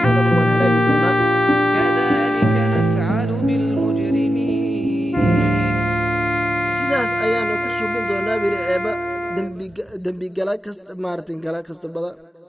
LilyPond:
<<
  \new Staff \with { instrumentName = "Oboe" } { \time 4/4 \key d \minor \tempo 4 = 47 g'2~ g'8 r4. | f'1 | }
  \new Staff \with { instrumentName = "Grand piano" } { \time 4/4 \key d \minor bes,16 f16 bes16 d'16 f'16 d'16 f'16 d'16 a,16 e16 a16 cis'16 e'16 cis'16 e'16 cis'16 | <d, a, f a d' f'>1 | }
>>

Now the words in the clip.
doonaa. Bar waan halaagi doonaa. Kadalika nafcalu bilmujrimiin. Sidaas ayaana ku suubin doonaa buu yidhi eebba dembigala kasta maaratan gala kasta bada